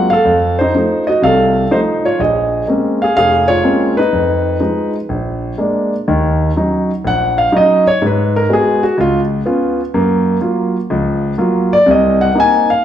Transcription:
0.00 0.11 F#3 soft
0.00 0.11 G#3 soft
0.00 0.11 A#3 soft
0.00 0.12 C4 soft
0.00 0.12 F4 medium
0.00 0.11 F#5 medium
0.10 0.56 A4 medium
0.10 0.55 F5 medium
0.25 0.67 F2 medium
0.59 0.74 D#4 medium
0.59 1.03 C5 medium
0.75 1.08 F3 soft
0.75 1.09 A3 soft
0.75 1.09 D#4 soft
1.07 1.23 F#4 medium
1.07 1.23 D#5 medium
1.22 1.64 C2 medium
1.22 1.64 C3 medium
1.22 1.69 A4 medium
1.22 1.73 F5 medium
1.71 2.05 F3 medium
1.71 2.05 A3 soft
1.71 2.05 D#4 medium
1.71 1.79 C5 medium
2.05 2.19 F4 medium
2.05 2.19 C#5 medium
2.19 2.61 A#1 medium
2.19 2.66 G#4 soft
2.19 2.65 D#5 medium
2.67 3.02 G#3 soft
2.67 3.02 A#3 soft
2.67 3.02 C4 soft
2.67 3.02 C#4 soft
3.02 3.17 G#4 medium
3.02 3.15 F5 medium
3.17 3.59 F1 medium
3.17 3.48 G#4 medium
3.17 3.47 F5 loud
3.48 3.94 F4 medium
3.48 3.93 C#5 medium
3.64 3.98 G#3 medium
3.64 3.98 A#3 soft
3.64 3.98 C4 soft
3.64 3.99 C#4 medium
3.97 4.59 D#4 medium
3.97 4.90 B4 medium
4.13 4.55 F2 medium
4.60 4.95 F3 soft
4.60 4.95 G#3 soft
4.60 4.95 D#4 soft
5.09 5.52 A#1 medium
5.58 5.92 G#3 soft
5.58 5.92 A#3 soft
5.58 5.93 D4 medium
6.08 6.49 D#2 medium
6.08 6.49 D#3 medium
6.56 6.90 F#3 soft
6.56 6.90 C#4 soft
6.56 6.90 D#4 soft
7.05 7.46 A#1 medium
7.05 7.37 F#5 medium
7.38 7.52 F5 medium
7.52 7.86 F#3 soft
7.52 7.86 C#4 soft
7.52 7.86 D#4 medium
7.57 7.86 D#5 medium
7.87 8.01 C#5 medium
8.02 8.43 G#2 medium
8.07 8.35 B4 medium
8.36 8.50 A#4 medium
8.49 8.83 G#3 medium
8.49 8.83 B3 soft
8.49 8.82 F#4 medium
8.53 8.83 G#4 medium
8.83 8.98 F#4 medium
8.98 9.39 C#2 medium
8.98 9.19 F4 medium
9.46 9.80 B3 medium
9.46 9.80 C#4 soft
9.46 9.80 F4 medium
9.94 10.36 F#2 medium
9.94 10.36 A#3 medium
10.41 10.76 F#3 soft
10.41 10.76 A#3 soft
10.41 10.76 F4 soft
10.90 11.32 C#2 medium
10.90 11.32 F3 medium
11.38 11.72 F#3 medium
11.38 11.73 A#3 soft
11.38 11.73 F4 medium
11.73 11.87 D5 medium
11.86 12.29 C2 medium
11.86 12.29 C3 medium
11.91 12.20 D#5 medium
12.21 12.36 F#5 medium
12.35 12.69 A#3 soft
12.35 12.69 C4 soft
12.35 12.69 D#4 soft
12.40 12.69 G#5 medium
12.70 12.84 F5 medium

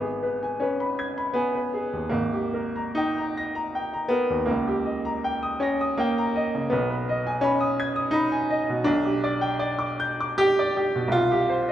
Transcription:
0.00 2.08 G#1 soft
0.00 0.60 B3 medium
0.00 0.34 G#4 soft
0.23 0.54 B4 soft
0.43 0.73 G#5 soft
0.60 1.34 C#4 medium
0.60 0.91 B4 soft
0.80 1.09 B5 soft
0.99 1.28 G#6 soft
1.18 1.47 B5 soft
1.33 2.11 B3 medium
1.33 1.66 G#5 soft
1.55 1.85 B4 soft
1.74 2.04 G#4 soft
1.93 2.12 D#2 soft
2.09 4.43 G#1 soft
2.09 2.96 A#3 medium
2.33 2.67 G4 soft
2.54 2.88 A#4 soft
2.76 3.09 A#5 soft
2.95 4.10 D#4 medium
2.95 3.29 G5 soft
3.18 3.48 A#5 soft
3.37 3.67 A#6 medium
3.55 3.85 A#5 medium
3.75 4.04 G5 soft
3.93 4.22 A#5 soft
4.09 4.46 B3 medium
4.09 4.40 A#4 soft
4.30 4.48 D#2 soft
4.46 6.66 C#2 medium
4.46 5.59 A#3 medium
4.68 4.96 G4 soft
4.85 5.15 D#5 soft
5.05 5.34 A#5 medium
5.24 5.53 G5 medium
5.43 5.72 D#6 medium
5.60 5.97 C#4 medium
5.60 5.91 A#6 soft
5.81 6.09 D#6 medium
5.98 6.70 A#3 medium
5.98 6.27 G5 medium
6.18 6.46 A#5 medium
6.36 6.63 D#5 medium
6.55 6.71 C#3 soft
6.70 8.83 B1 medium
6.70 7.42 B3 medium
6.90 7.18 B4 soft
7.09 7.36 D#5 medium
7.27 7.54 G#5 medium
7.41 8.12 C#4 medium
7.41 7.71 B5 medium
7.60 7.88 D#6 medium
7.80 8.07 G#6 medium
7.96 8.24 D#6 medium
8.11 8.48 D#4 medium
8.11 8.42 B5 medium
8.32 8.60 G#5 medium
8.50 8.79 D#5 medium
8.69 8.87 B2 soft
8.84 11.10 B1 medium
8.84 10.39 D4 medium
9.05 9.34 G4 soft
9.24 9.52 D5 medium
9.41 9.71 G5 medium
9.59 9.91 D5 medium
9.79 10.12 D6 medium
10.00 10.32 G6 medium
10.20 10.52 D6 medium
10.38 10.75 G4 loud
10.38 10.70 G5 medium
10.59 10.88 D5 medium
10.77 11.06 G4 medium
10.95 11.14 B2 soft
11.08 11.72 C2 medium
11.12 11.72 F4 loud
11.31 11.61 G4 medium
11.50 11.72 C5 medium

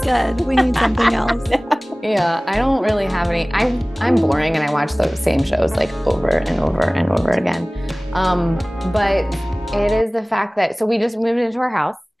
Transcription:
0.00 1.07 A#1 loud
0.00 0.37 A#3 medium
0.00 0.02 C#4 medium
0.00 1.06 C#4 medium
0.00 10.02 D#4 medium
0.00 0.05 F4 medium
0.00 0.07 G#4 medium
0.00 1.06 C5 medium
0.00 kick medium
0.00 open hi-hat medium
0.05 1.07 F4 medium
0.05 1.09 G#4 loud
0.38 kick medium
0.38 closed hi-hat medium
0.59 closed hi-hat soft
0.74 1.09 F4 medium
0.74 snare loud
0.74 closed hi-hat medium
0.95 kick medium
1.06 2.84 C#4 medium
1.06 2.83 C5 medium
1.10 1.43 F1 medium
1.10 2.86 F4 medium
1.10 2.87 G#4 medium
1.10 closed hi-hat medium
1.46 2.14 A#3 medium
1.46 kick loud
1.46 closed hi-hat medium
1.81 closed hi-hat medium
2.17 2.86 C#4 medium
2.17 snare loud
2.17 closed hi-hat medium
2.53 2.72 F1 medium
2.53 closed hi-hat medium
2.85 3.93 F#1 loud
2.85 3.91 A3 loud
2.85 3.23 A3 medium
2.85 3.92 C#4 medium
2.85 kick loud
2.85 closed hi-hat medium
2.91 3.93 D#4 medium
2.91 3.95 G#4 loud
3.10 closed hi-hat soft
3.25 kick medium
3.25 closed hi-hat medium
3.60 3.94 F4 medium
3.60 snare loud
3.60 closed hi-hat medium
3.81 kick medium
3.92 5.69 A3 medium
3.92 5.70 C#4 medium
3.96 4.29 F#2 medium
3.96 5.72 D#4 medium
3.96 closed hi-hat medium
4.00 5.73 G#4 medium
4.17 closed hi-hat soft
4.31 4.50 F#1 medium
4.31 5.00 A3 medium
4.31 kick loud
4.31 closed hi-hat medium
4.54 snare soft
4.68 closed hi-hat medium
4.89 5.72 C#2 medium
5.03 5.72 C#4 medium
5.03 snare loud
5.03 closed hi-hat medium
5.39 kick medium
5.39 closed hi-hat medium
5.71 6.76 A3 loud
5.71 6.09 A3 medium
5.71 6.78 C#4 medium
5.71 kick loud
5.71 open hi-hat medium
5.75 6.79 F#1 loud
5.75 6.79 D#4 medium
5.79 6.80 G#4 loud
6.10 kick medium
6.10 closed hi-hat medium
6.31 closed hi-hat soft
6.46 6.80 F4 medium
6.46 snare loud
6.46 closed hi-hat medium
6.67 kick medium
6.78 8.20 A3 medium
6.78 8.21 C#4 medium
6.78 closed hi-hat medium
6.83 7.14 F#2 medium
6.83 8.23 D#4 medium
6.83 8.24 G#4 medium
7.17 7.86 A3 medium
7.17 kick loud
7.17 closed hi-hat medium
7.53 closed hi-hat medium
7.75 8.58 F#1 medium
7.89 8.57 C#4 medium
7.89 snare loud
7.89 closed hi-hat medium
8.23 8.56 A3 medium
8.23 8.56 C#4 medium
8.23 8.57 D#4 medium
8.23 closed hi-hat medium
8.27 8.58 G#4 medium
8.56 8.94 A#3 medium
8.56 9.62 C4 medium
8.56 9.63 C#4 medium
8.56 10.02 G#4 medium
8.56 10.02 A#5 medium
8.60 9.65 A#1 loud
8.60 9.65 F4 medium
8.60 kick loud
8.60 closed hi-hat medium
8.64 9.66 G#4 loud
8.81 closed hi-hat soft
8.96 kick medium
8.96 closed hi-hat medium
9.32 9.66 F4 medium
9.32 snare loud
9.32 closed hi-hat medium
9.53 kick medium
9.64 10.02 C#4 medium
9.64 10.02 C5 medium
9.64 closed hi-hat medium
9.68 10.00 F1 medium
9.68 10.02 F4 medium
9.68 10.02 G#4 medium
9.89 closed hi-hat soft

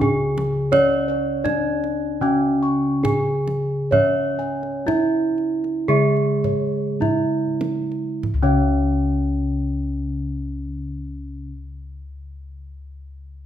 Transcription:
0.00 0.72 C#3 medium
0.00 1.40 C#3 medium
0.00 0.09 D4 medium
0.00 0.72 G#4 medium
0.00 0.41 G#5 medium
0.00 kendang low medium
0.38 kendang slap soft
0.38 kendang high medium
0.72 2.22 C#4 medium
0.72 3.00 C#5 medium
0.72 1.45 C#5 medium
0.72 1.12 D5 medium
0.72 kendang low medium
1.08 1.49 C#5 medium
1.08 kendang slap soft
1.44 2.22 D4 medium
1.44 1.53 D4 soft
1.44 1.87 D5 medium
1.44 kendang slap soft
1.44 kendang high medium
1.44 kendang low medium
1.84 kendang slap soft
2.21 4.82 C#3 medium
2.21 3.92 C#3 medium
2.21 3.04 C#4 medium
2.21 2.67 G#5 medium
2.63 3.09 C#6 medium
3.03 3.11 D4 medium
3.03 3.92 G#4 medium
3.03 3.53 G#5 medium
3.03 kendang high medium
3.03 kendang low medium
3.47 kendang slap soft
3.47 kendang high medium
3.91 5.89 C#4 medium
3.91 6.96 C#5 medium
3.91 4.87 C#5 medium
3.91 4.44 E5 medium
3.91 kendang low medium
4.39 4.93 G#5 medium
4.39 kendang slap soft
4.63 kendang slap soft
4.86 4.94 D4 medium
4.86 5.89 E4 medium
4.86 5.43 E5 medium
4.86 kendang slap soft
4.86 kendang high medium
4.86 kendang low medium
5.38 kendang slap soft
5.64 kendang slap soft
5.88 9.47 C#3 medium
5.88 8.23 G#3 medium
5.88 7.00 G#4 loud
5.88 6.51 E5 medium
6.17 kendang slap soft
6.44 7.09 C#5 medium
6.44 kendang slap soft
6.44 kendang low medium
7.00 7.08 D4 medium
7.00 8.23 E4 medium
7.00 7.69 E5 medium
7.00 kendang slap soft
7.00 kendang low medium
7.61 kendang slap soft
7.61 kendang high medium
7.92 kendang slap soft
8.23 kendang low medium
8.34 11.41 C#2 medium
8.43 11.50 C#3 medium
8.43 11.50 C#4 medium
8.43 11.51 C#5 medium

